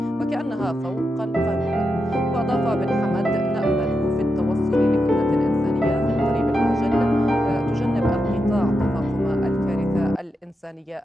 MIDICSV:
0, 0, Header, 1, 2, 480
1, 0, Start_track
1, 0, Tempo, 774194
1, 846, Time_signature, 3, 2, 24, 8
1, 1802, Tempo, 732601
1, 5162, Tempo, 764331
1, 6494, End_track
2, 0, Start_track
2, 0, Title_t, "Grand piano"
2, 0, Program_c, 0, 0
2, 0, Control_c, 0, 64, 127
2, 0, Note_on_c, 0, 46, 57
2, 0, Note_on_c, 0, 58, 52
2, 0, Note_on_c, 0, 62, 48
2, 0, Note_on_c, 0, 65, 59
2, 0, Note_on_c, 0, 74, 89
2, 112, Note_off_c, 0, 62, 0
2, 121, Note_on_c, 0, 62, 48
2, 338, Note_off_c, 0, 46, 0
2, 347, Note_off_c, 0, 58, 0
2, 355, Note_off_c, 0, 62, 0
2, 364, Note_on_c, 0, 48, 58
2, 371, Control_c, 0, 64, 0
2, 499, Control_c, 0, 64, 127
2, 573, Note_off_c, 0, 74, 0
2, 580, Note_off_c, 0, 65, 0
2, 602, Note_on_c, 0, 64, 46
2, 832, Note_off_c, 0, 48, 0
2, 833, Note_on_c, 0, 76, 71
2, 838, Note_off_c, 0, 64, 0
2, 842, Note_on_c, 0, 41, 51
2, 844, Note_on_c, 0, 67, 62
2, 854, Control_c, 0, 64, 0
2, 966, Note_on_c, 0, 48, 37
2, 980, Control_c, 0, 64, 127
2, 1029, Note_off_c, 0, 67, 0
2, 1037, Note_on_c, 0, 79, 56
2, 1044, Note_off_c, 0, 76, 0
2, 1071, Note_on_c, 0, 77, 68
2, 1084, Note_on_c, 0, 56, 46
2, 1085, Note_off_c, 0, 79, 0
2, 1088, Note_on_c, 0, 68, 47
2, 1204, Note_on_c, 0, 53, 43
2, 1313, Note_off_c, 0, 68, 0
2, 1316, Note_on_c, 0, 79, 75
2, 1317, Note_off_c, 0, 48, 0
2, 1327, Note_on_c, 0, 48, 46
2, 1329, Note_off_c, 0, 77, 0
2, 1332, Note_on_c, 0, 72, 59
2, 1435, Note_off_c, 0, 56, 0
2, 1444, Note_on_c, 0, 56, 48
2, 1552, Note_off_c, 0, 72, 0
2, 1555, Note_on_c, 0, 77, 73
2, 1556, Note_off_c, 0, 48, 0
2, 1566, Note_on_c, 0, 48, 58
2, 1567, Note_on_c, 0, 68, 63
2, 1569, Note_off_c, 0, 79, 0
2, 1692, Note_on_c, 0, 65, 39
2, 1784, Note_on_c, 0, 79, 78
2, 1785, Note_off_c, 0, 68, 0
2, 1796, Note_off_c, 0, 56, 0
2, 1801, Note_on_c, 0, 72, 61
2, 1803, Note_off_c, 0, 77, 0
2, 1806, Note_on_c, 0, 56, 43
2, 1917, Note_off_c, 0, 53, 0
2, 1927, Note_on_c, 0, 53, 44
2, 2027, Note_on_c, 0, 76, 79
2, 2029, Note_off_c, 0, 72, 0
2, 2042, Note_off_c, 0, 48, 0
2, 2042, Note_on_c, 0, 67, 56
2, 2045, Note_off_c, 0, 79, 0
2, 2052, Note_on_c, 0, 48, 43
2, 2161, Note_off_c, 0, 56, 0
2, 2171, Note_on_c, 0, 56, 45
2, 2261, Note_off_c, 0, 41, 0
2, 2271, Note_off_c, 0, 67, 0
2, 2273, Note_on_c, 0, 74, 75
2, 2275, Note_off_c, 0, 65, 0
2, 2281, Note_off_c, 0, 53, 0
2, 2286, Note_off_c, 0, 48, 0
2, 2287, Note_on_c, 0, 38, 56
2, 2288, Note_off_c, 0, 56, 0
2, 2288, Note_off_c, 0, 76, 0
2, 2289, Note_on_c, 0, 66, 64
2, 2298, Control_c, 0, 64, 0
2, 2407, Control_c, 0, 64, 127
2, 2409, Note_on_c, 0, 45, 41
2, 2532, Note_on_c, 0, 54, 47
2, 2653, Note_on_c, 0, 50, 47
2, 2764, Note_off_c, 0, 45, 0
2, 2773, Note_on_c, 0, 45, 50
2, 2882, Note_off_c, 0, 54, 0
2, 2892, Note_on_c, 0, 54, 49
2, 2981, Note_off_c, 0, 66, 0
2, 2996, Note_on_c, 0, 71, 72
2, 3008, Note_off_c, 0, 45, 0
2, 3009, Note_on_c, 0, 62, 62
2, 3017, Note_on_c, 0, 45, 61
2, 3021, Note_off_c, 0, 74, 0
2, 3134, Note_on_c, 0, 57, 41
2, 3223, Note_off_c, 0, 71, 0
2, 3230, Note_off_c, 0, 62, 0
2, 3231, Note_on_c, 0, 69, 80
2, 3238, Note_off_c, 0, 54, 0
2, 3244, Note_on_c, 0, 60, 57
2, 3248, Note_on_c, 0, 54, 51
2, 3354, Note_off_c, 0, 50, 0
2, 3363, Note_on_c, 0, 50, 45
2, 3477, Note_off_c, 0, 45, 0
2, 3487, Note_on_c, 0, 45, 49
2, 3571, Note_off_c, 0, 69, 0
2, 3578, Note_off_c, 0, 60, 0
2, 3592, Note_off_c, 0, 54, 0
2, 3602, Note_on_c, 0, 54, 47
2, 3695, Note_off_c, 0, 38, 0
2, 3709, Note_off_c, 0, 57, 0
2, 3709, Note_on_c, 0, 76, 79
2, 3711, Note_off_c, 0, 50, 0
2, 3717, Note_off_c, 0, 45, 0
2, 3719, Note_off_c, 0, 54, 0
2, 3720, Note_on_c, 0, 38, 60
2, 3720, Note_on_c, 0, 67, 60
2, 3733, Control_c, 0, 64, 0
2, 3841, Note_on_c, 0, 46, 46
2, 3857, Control_c, 0, 64, 127
2, 3943, Note_off_c, 0, 67, 0
2, 3950, Note_on_c, 0, 77, 74
2, 3959, Note_on_c, 0, 68, 58
2, 3962, Note_off_c, 0, 76, 0
2, 3966, Note_on_c, 0, 58, 52
2, 4086, Note_on_c, 0, 50, 55
2, 4182, Note_off_c, 0, 68, 0
2, 4185, Note_on_c, 0, 79, 86
2, 4195, Note_on_c, 0, 70, 66
2, 4200, Note_off_c, 0, 46, 0
2, 4202, Note_off_c, 0, 77, 0
2, 4210, Note_on_c, 0, 46, 50
2, 4312, Note_off_c, 0, 58, 0
2, 4322, Note_on_c, 0, 58, 56
2, 4419, Note_off_c, 0, 70, 0
2, 4429, Note_off_c, 0, 46, 0
2, 4429, Note_on_c, 0, 77, 84
2, 4438, Note_on_c, 0, 46, 67
2, 4439, Note_off_c, 0, 79, 0
2, 4440, Note_on_c, 0, 68, 69
2, 4559, Note_on_c, 0, 62, 47
2, 4661, Note_off_c, 0, 68, 0
2, 4669, Note_on_c, 0, 79, 88
2, 4674, Note_off_c, 0, 58, 0
2, 4677, Note_on_c, 0, 70, 67
2, 4679, Note_off_c, 0, 77, 0
2, 4684, Note_on_c, 0, 58, 54
2, 4790, Note_off_c, 0, 50, 0
2, 4800, Note_on_c, 0, 50, 49
2, 4907, Note_off_c, 0, 46, 0
2, 4917, Note_on_c, 0, 46, 50
2, 5027, Note_off_c, 0, 58, 0
2, 5037, Note_on_c, 0, 58, 48
2, 5132, Note_off_c, 0, 79, 0
2, 5134, Note_off_c, 0, 38, 0
2, 5136, Note_off_c, 0, 70, 0
2, 5144, Note_off_c, 0, 62, 0
2, 5149, Note_on_c, 0, 72, 70
2, 5153, Note_off_c, 0, 50, 0
2, 5155, Note_off_c, 0, 46, 0
2, 5158, Note_off_c, 0, 58, 0
2, 5160, Note_on_c, 0, 65, 54
2, 5169, Note_on_c, 0, 36, 61
2, 5171, Control_c, 0, 64, 0
2, 5278, Control_c, 0, 64, 127
2, 5292, Note_on_c, 0, 44, 47
2, 5411, Note_on_c, 0, 56, 53
2, 5526, Note_on_c, 0, 48, 52
2, 5628, Note_off_c, 0, 36, 0
2, 5633, Note_off_c, 0, 44, 0
2, 5637, Note_off_c, 0, 56, 0
2, 5638, Note_off_c, 0, 48, 0
2, 5645, Note_on_c, 0, 36, 61
2, 5647, Control_c, 0, 64, 0
2, 5761, Note_on_c, 0, 43, 44
2, 5764, Control_c, 0, 64, 127
2, 5885, Note_on_c, 0, 55, 49
2, 5998, Note_on_c, 0, 48, 43
2, 6115, Note_off_c, 0, 43, 0
2, 6124, Note_on_c, 0, 43, 41
2, 6245, Note_on_c, 0, 52, 43
2, 6330, Note_off_c, 0, 72, 0
2, 6336, Note_off_c, 0, 65, 0
2, 6355, Note_off_c, 0, 43, 0
2, 6365, Note_on_c, 0, 43, 51
2, 6494, Note_off_c, 0, 36, 0
2, 6494, Note_off_c, 0, 43, 0
2, 6494, Note_off_c, 0, 48, 0
2, 6494, Note_off_c, 0, 52, 0
2, 6494, Note_off_c, 0, 55, 0
2, 6494, End_track
0, 0, End_of_file